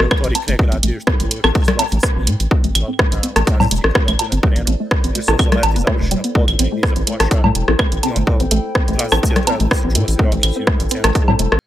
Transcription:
Already playing: E4 A4 C5 G5
0.00 A1
0.11 A3, kick, cross-stick, claves
0.24 A1, closed hi-hat
0.35 C4, closed hi-hat, low woodblock
0.48 G1 A3, closed hi-hat
0.59 kick
0.72 A1 C4, closed hi-hat
0.83 A1 A3, closed hi-hat
1.07 C4, kick, cross-stick
1.20 A1 A3, closed hi-hat
1.31 closed hi-hat
1.44 A1 C4 E4 G4 A4, cross-stick, claves, low woodblock
1.55 A3, kick, closed hi-hat
1.68 cross-stick, closed hi-hat, low conga
1.79 C4, closed hi-hat, low woodblock
1.92 A1 A3, closed hi-hat
2.03 kick, cross-stick
2.16 A1 C4
2.27 A2 A3, closed hi-hat
2.40 A1, closed hi-hat
2.51 C4, kick
2.64 A1 A3, closed hi-hat
2.75 A1, closed hi-hat, claves
2.88 C4
2.99 A3 D5, kick, cross-stick
3.12 A1, closed hi-hat
3.23 C4, closed hi-hat
3.36 A1 A3, cross-stick, closed hi-hat, low woodblock
3.47 kick, closed hi-hat
3.60 A2 C4, low conga, low woodblock
3.71 E1 A3, closed hi-hat
3.84 A1 C4 E4 G4 A4, cross-stick
3.95 C4, kick, cross-stick
4.08 A1 A3, closed hi-hat, claves
4.19 closed hi-hat, low woodblock
4.32 G1 C4, closed hi-hat
4.43 A3, kick
4.56 A1, closed hi-hat
4.67 A1 C4, closed hi-hat
4.80 A3
4.91 kick, cross-stick
5.04 A1 C4, closed hi-hat
5.15 A3, closed hi-hat
5.28 A1 C4 E4 G4 A4, cross-stick, low woodblock
5.39 C4, kick, closed hi-hat, claves
5.52 A3, cross-stick, closed hi-hat, low conga
5.63 A1, closed hi-hat, low woodblock
5.76 E1 B3, closed hi-hat
5.87 A3, kick, cross-stick
6.00 E1 A3
6.11 G3, closed hi-hat
6.24 B3, closed hi-hat
6.35 A3, kick
6.48 A1, closed hi-hat, claves
6.59 A1 C4, closed hi-hat
6.72 A3
6.83 G5, kick, cross-stick
6.96 A1 C4, closed hi-hat
7.07 A3, closed hi-hat
7.20 A1, cross-stick, closed hi-hat, low woodblock
7.31 C4, kick, closed hi-hat
7.44 A2 A3, low conga, low woodblock
7.55 E1, closed hi-hat
7.68 A1 C4 E4 G4 A4, cross-stick
7.79 A3, kick, cross-stick, claves
7.92 A1, closed hi-hat
8.03 C4, closed hi-hat, low woodblock
8.16 G1 A3, closed hi-hat
8.27 kick
8.40 A1 C4, closed hi-hat
8.51 A1 A3, closed hi-hat
8.75 C4, kick, cross-stick
8.88 A1 A3, closed hi-hat
8.99 closed hi-hat
9.12 A1 C4 E4 G4 A4, cross-stick, claves, low woodblock
9.23 A3, kick, closed hi-hat
9.36 cross-stick, closed hi-hat, low conga
9.47 C4, closed hi-hat, low woodblock
9.60 A1 A3, closed hi-hat
9.71 kick, cross-stick
9.84 A1 C4
9.95 A2 A3, closed hi-hat
10.08 A1, closed hi-hat
10.19 C4, kick
10.32 A1 A3, closed hi-hat
10.43 A1, closed hi-hat, claves
10.56 C4
10.67 A3 A5, kick, cross-stick
10.80 A1, closed hi-hat
10.91 C4, closed hi-hat
11.04 A1 A3, cross-stick, closed hi-hat, low woodblock
11.15 kick, closed hi-hat
11.28 A2 C4, low conga, low woodblock
11.39 E1 A3, closed hi-hat
11.52 A1 C4 E4 G4 A4, cross-stick

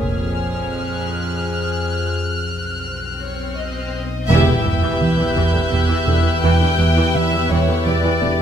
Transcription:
Already playing: F4
0.00 F1 F2 G#4 C5 D#6 F6
0.74 F#6
2.15 B1, swell
3.22 C#5
3.57 D#5
4.28 E1 E2 E3 B3 E4 G4 B4 E5 E6 G6, sub drop
4.47 E2 D3
4.65 E1 E2 E3
4.82 E2 E3
5.01 E3 F#6
5.18 E2 E3
5.36 E1 E2 E3
5.53 E2 D3
5.71 E1 E2 E3 D7
5.89 E2 E3
6.07 E1 E2 D3
6.24 E2 E3
6.43 E1 E2 E3 G5
6.60 E2 D3
6.78 E1 E2 E3
6.96 E2 E3
7.15 E3 E5
7.32 E2 E3
7.50 E1 E2 E3 C#5
7.68 E2 D3
7.86 E1 E2 E3 D5
8.03 E2 E3
8.21 E1 E2 D3

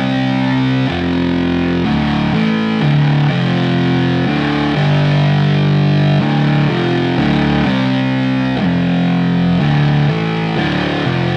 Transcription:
Already playing: C3 G3 C4
0.88 F2 C3 F3
1.85 D2 A2 D3
2.33 A2 E3 A3
2.81 D2 A2 D3
3.29 F2 C3 F3
4.26 D2 A2 D3
4.75 G2 D3 G3
6.20 D2 A2 D3
6.69 F2 C3 F3
7.17 D2 A2 D3
7.65 C3 G3 C4
8.63 F2 C3 F3
9.60 D2 A2 D3
10.08 A2 E3 A3
10.57 D2 A2 D3
11.06 F2 C3 F3

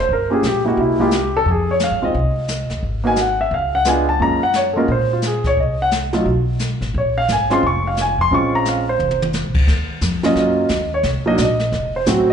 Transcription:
0.00 C5
0.09 G1, brush sweep, kick
0.13 A#4
0.30 A#3 C#4 F4 G4 G#4
0.43 A#1, snare, hi-hat pedal
0.47 G4
0.64 G#3 A#3 E4 F#4 G4
0.77 C2 E4, brush sweep, kick
1.00 G#3 A#3 E4 F4 G4
1.11 snare, hi-hat pedal
1.16 G4
1.37 A4
1.46 F2, brush sweep, kick
1.51 G#4
1.71 C#5
1.80 snare, hi-hat pedal
1.84 F5
1.91 G#2
2.02 D#2 G#3 C4 D#4 F4 D#5
2.14 C2, brush sweep, kick
2.48 snare, hi-hat pedal
2.70 D#2, snare
2.83 G#1, brush sweep, kick
3.04 A#3 B3 D#4 F#4 G#5
3.16 snare, hi-hat pedal
3.21 F#5
3.41 E5
3.51 C#2 F5, brush sweep, kick
3.75 F#5
3.85 G#3 B3 D4 F4 G#5, snare, hi-hat pedal
4.09 A5
4.20 F#2 G#3 A#3 C#4 F4 A#5, brush sweep, kick
4.43 F#5
4.53 C#5, snare, hi-hat pedal
4.73 G#3 A#3 C#4 F4 A4
4.77 A#4
4.88 A#2 C5, brush sweep, kick
5.13 F4
5.22 snare, hi-hat pedal
5.26 G#4
5.44 C#5, kick, snare
5.57 C2 D#5, brush sweep, kick
5.82 F#5
5.91 snare, hi-hat pedal
6.13 F#3 A3 D#4 F4, snare
6.26 B1, brush sweep, kick
6.59 snare, hi-hat pedal
6.81 A1, snare
6.94 A#1 C#5, brush sweep, kick
7.18 F5
7.28 G#1, snare, hi-hat pedal
7.32 G#5
7.50 G#3 C4 C#4 F4 C6, snare
7.63 F1 C#6, brush sweep, kick
7.87 F5
7.97 snare, hi-hat pedal
8.01 G#5
8.18 F2 C6
8.31 A#1 G#3 C4 C#4 F4 C#6, brush sweep, kick
8.55 A#5
8.65 F5, snare, hi-hat pedal
8.89 C5
8.99 F1, mid tom
9.11 mid tom
9.22 mid tom
9.33 snare, hi-hat pedal
9.45 A#1
9.55 C#2, kick, crash
9.67 D#2, brush sweep, kick, snare
10.01 F2, kick, snare, hi-hat pedal
10.23 F#3 A#3 C#4 F4 D#5, snare
10.35 F#2 D#5, brush sweep, kick, snare
10.69 D#2, kick, snare, hi-hat pedal
10.94 C#5
11.03 C2, brush sweep, kick, snare
11.26 F#3 A#3 D4 D#4 D#5
11.38 A#1 D#5, kick, snare, hi-hat pedal
11.60 snare
11.72 F1, brush sweep, kick, snare
11.96 C5
12.06 A1 F#3 A3 C4 F#4, kick, snare, hi-hat pedal

